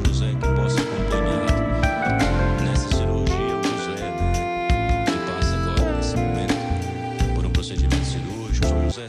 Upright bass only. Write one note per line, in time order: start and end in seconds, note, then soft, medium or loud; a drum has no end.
0.06 0.35 C2 medium
0.43 0.72 C2 medium
0.78 muted upright bass stroke soft
0.98 1.27 G1 medium
1.50 1.66 A1 medium
1.69 1.82 A#1 medium
2.06 2.18 A1 loud
2.22 2.51 F1 loud
2.57 2.73 C2 medium
2.92 3.38 F1 medium
3.49 muted upright bass stroke soft
4.00 muted upright bass stroke soft
4.20 4.33 F1 medium
4.56 muted upright bass stroke soft
4.71 5.00 A1 medium
5.43 5.72 F1 medium
5.79 6.07 A#1 medium
6.14 6.43 A#1 medium
6.50 muted upright bass stroke soft
6.70 6.99 F2 medium
7.22 7.50 A#1 medium
7.77 8.19 C2 medium
8.30 muted upright bass stroke soft
8.49 8.64 A#1 medium
8.64 8.92 D2 loud